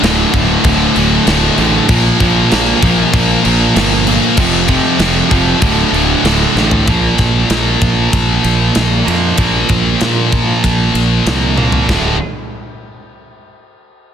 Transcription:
Already playing: overdriven electric guitar D2 A2 D3
0.03 fingered electric bass D1, distorted electric guitar D2 A2 D3, snare, crash
0.33 fingered electric bass D1, distorted electric guitar D2 A2 D3, kick, crash
0.64 fingered electric bass D1, distorted electric guitar D2 A2 D3, kick, crash
0.96 fingered electric bass D1, distorted electric guitar D2 A2 D3, crash
1.26 fingered electric bass D1, distorted electric guitar D2 A2 D3, snare, crash
1.58 fingered electric bass A1, distorted electric guitar D2 A2 D3, crash
1.89 fingered electric bass A#1, distorted electric guitar A#2 F3 A#3, kick, crash
2.20 fingered electric bass A#1, distorted electric guitar A#2 F3 A#3, kick, crash
2.50 fingered electric bass A#1, distorted electric guitar A#2 F3 A#3, snare, crash
2.83 fingered electric bass A#1, distorted electric guitar A#2 F3 A#3, kick, crash
3.13 fingered electric bass A#1, distorted electric guitar A#2 F3 A#3, kick, crash
3.44 fingered electric bass A#1, distorted electric guitar A#2 F3 A#3, crash
3.75 fingered electric bass G1, distorted electric guitar A#2 F3 A#3, snare, crash
4.07 distorted electric guitar A#2 F3 A#3, crash
4.37 fingered electric bass F1, distorted electric guitar F2 C3 F3, kick, crash
4.68 distorted electric guitar F2 C3 F3, kick, crash
4.99 fingered electric bass F1, distorted electric guitar F2 C3 F3, snare, crash
5.29 fingered electric bass F1, distorted electric guitar F2 C3 F3, kick, crash
5.60 fingered electric bass D1, distorted electric guitar D2 A2 D3, kick, crash
5.92 fingered electric bass D1, distorted electric guitar D2 A2 D3, crash
6.23 fingered electric bass D1, distorted electric guitar D2 A2 D3, snare, crash
6.55 fingered electric bass A1, distorted electric guitar D2 A2 D3, snare
6.71 floor tom
6.86 fingered electric bass A#1, distorted electric guitar A#2 F3 A#3, kick, ride
7.18 fingered electric bass A#1, kick, snare, ride
7.50 fingered electric bass A#1, snare, ride
7.82 fingered electric bass A#1, kick, ride
8.13 fingered electric bass A#1, kick, ride
8.44 fingered electric bass A#1, ride
8.75 fingered electric bass A#1, snare, ride
9.05 fingered electric bass F2, distorted electric guitar A#2 F3 A#3, ride
9.37 fingered electric bass A#1, distorted electric guitar A#2 F3 A#3, kick, ride
9.69 fingered electric bass A#1, kick, ride
10.01 fingered electric bass A#2, snare, ride
10.32 kick, ride
10.64 fingered electric bass A#1, kick, ride
10.94 fingered electric bass A#1, ride
11.26 fingered electric bass C2, snare, ride
11.58 distorted electric guitar A#2 F3 A#3, high tom
11.72 floor tom
11.89 fingered electric bass D1, distorted electric guitar D2 A2 D3, kick, snare, crash

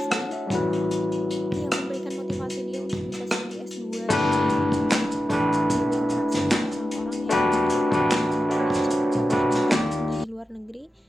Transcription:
Already playing: fingered electric bass D2, tine electric piano A3 D4 E4 F#4 C#5 A5
0.11 tine electric piano A4 F#5, cross-stick, closed hi-hat
0.31 tine electric piano E5, closed hi-hat
0.47 tine electric piano G3 C#4, kick
0.51 fingered electric bass A1, tine electric piano E4 F#4 B4, closed hi-hat
0.73 closed hi-hat
0.91 closed hi-hat
1.12 closed hi-hat
1.31 closed hi-hat
1.52 kick, closed hi-hat
1.72 cross-stick, closed hi-hat
1.94 closed hi-hat
2.10 closed hi-hat
2.30 kick, closed hi-hat
2.50 closed hi-hat
2.73 closed hi-hat
2.89 kick, closed hi-hat
3.12 cross-stick, closed hi-hat
3.31 cross-stick, closed hi-hat
3.51 closed hi-hat
3.71 closed hi-hat
3.93 closed hi-hat
4.09 fingered electric bass G1, tine electric piano A3 D4 E4 G4, kick, crash, maracas
4.13 tine electric piano B4
4.32 closed hi-hat, maracas
4.50 kick, closed hi-hat, maracas
4.72 kick, closed hi-hat, maracas
4.91 finger snap, snare, clap, closed hi-hat, maracas
5.11 muted fingered electric bass stroke, closed hi-hat, maracas
5.29 fingered electric bass A1, tine electric piano A3 D4 E4 G4, kick, closed hi-hat
5.33 tine electric piano B4
5.53 closed hi-hat, maracas
5.70 fingered electric bass B1, kick, closed hi-hat, maracas
5.92 closed hi-hat, maracas
6.10 closed hi-hat, maracas
6.32 fingered electric bass G1, snare, closed hi-hat, maracas
6.51 finger snap, snare, clap, closed hi-hat, maracas
6.71 closed hi-hat, maracas
6.91 closed hi-hat
7.12 closed hi-hat, maracas
7.29 fingered electric bass E1, tine electric piano A3 D4 F#4 G4 B4, closed hi-hat, maracas
7.52 closed hi-hat, maracas
7.70 closed hi-hat, maracas
7.91 fingered electric bass A1, tine electric piano A3 D4 F#4 G4 B4, kick, closed hi-hat, maracas
8.11 finger snap, snare, clap, closed hi-hat, maracas
8.32 closed hi-hat, maracas
8.49 tine electric piano A3 D4 F#4 G4, closed hi-hat
8.53 tine electric piano C5
8.59 tine electric piano C#5
8.70 kick, closed hi-hat
8.74 snare, maracas
8.90 muted fingered electric bass stroke, closed hi-hat, maracas
9.12 fingered electric bass B1, closed hi-hat, maracas
9.29 tine electric piano A3 D4 F#4 G4 B4, kick, closed hi-hat, maracas
9.52 snare, closed hi-hat, maracas
9.69 tine electric piano A#3 D#4 F4 G4, finger snap, snare, closed hi-hat, maracas
9.73 fingered electric bass D#2, tine electric piano D5, clap
9.91 closed hi-hat, maracas
10.12 open hi-hat

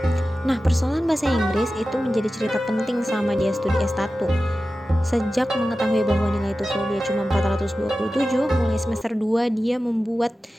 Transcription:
Already playing: tanpura C2 G2 C3
0.03 sitar G#4, tabla tin, tabla ge
0.27 tanpura C2
0.65 tabla tin, tabla ge
0.87 tanpura G2
1.26 sitar F#4, tabla na, tabla ge
1.31 sitar D#4
1.38 sitar F#4
1.47 tanpura C3
1.56 sitar G#4
1.86 sitar C5, tabla na
2.04 tanpura C3
2.40 sitar C5
2.47 sitar B4, tabla tin
2.63 tanpura C2
2.78 sitar C5, tabla na
3.08 sitar C5, tabla te
3.20 tanpura G2, tabla te
3.38 sitar C5, tabla ke
3.53 tabla te
3.69 sitar G#4, tabla na, tabla ge
3.80 tanpura C3
3.99 sitar C5, tabla te
4.28 sitar G#4, tabla tin, tabla ge
4.38 tanpura C3
4.89 tabla tin, tabla ge
4.95 tanpura C2
5.20 sitar C5, tabla na
5.50 sitar C#5, tabla na
5.54 tanpura G2
5.79 sitar C5, tabla na
6.08 tanpura C3, sitar G#4, tabla na, tabla ge
6.40 sitar C5
6.63 sitar D#5
6.70 tanpura C3, sitar C#5, tabla na
7.00 sitar C5, tabla na
7.28 tanpura C2, sitar G#4, tabla na, tabla ge
7.59 sitar C5
7.87 tanpura G2, sitar C#5, tabla na
8.12 sitar C#5
8.19 sitar C5, tabla na
8.49 tanpura G2, sitar G#4 C5, tabla tin, tabla ge
8.98 sitar G4

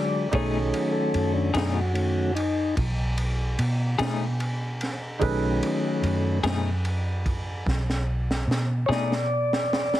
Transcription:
Already playing: tonewheel organ D3 F#3 G#3 D5, fingered electric bass E3, upright piano D4 F#4
0.31 fingered electric bass B1, clean electric guitar B2 A3 D#4 G#4, tonewheel organ D#3 F#3 A3 C#4, upright piano D#4 G#4 A4 C#5, kick, ride
0.74 ride
0.92 tonewheel organ A4
1.14 fingered electric bass F#2, ride
1.34 tonewheel organ D4
1.54 fingered electric bass F#2, clean electric guitar B2 A3 D#4 G#4, snare, ride
1.74 tonewheel organ F#4
1.93 tonewheel organ D#3 F#3 A3 C#4, ride
2.35 tonewheel organ D#4, ride
2.77 fingered electric bass B1, kick, ride
3.18 ride
3.59 fingered electric bass B2, ride
3.99 fingered electric bass B2, clean electric guitar B2 A3 D#4 G#4, snare, ride
4.40 ride
4.81 snare, ride
5.19 fingered electric bass B1, tonewheel organ D#3 F#3 A3 C#4, upright piano D#4 G#4 A4 B4, kick, ride
5.63 ride
6.03 fingered electric bass F#2, ride
6.43 fingered electric bass F#2, clean electric guitar B2 A3 D#4 G#4, snare, ride
6.85 ride
7.26 kick, ride
7.66 fingered electric bass B1, kick, snare
7.90 snare
8.31 snare
8.47 fingered electric bass B2, snare
8.86 fingered electric bass B2, clean electric guitar A3 D#4 G#4, tonewheel organ C#5
8.90 clean electric guitar B2, tonewheel organ D5, snare
9.12 snare
9.53 snare
9.73 snare
9.94 snare

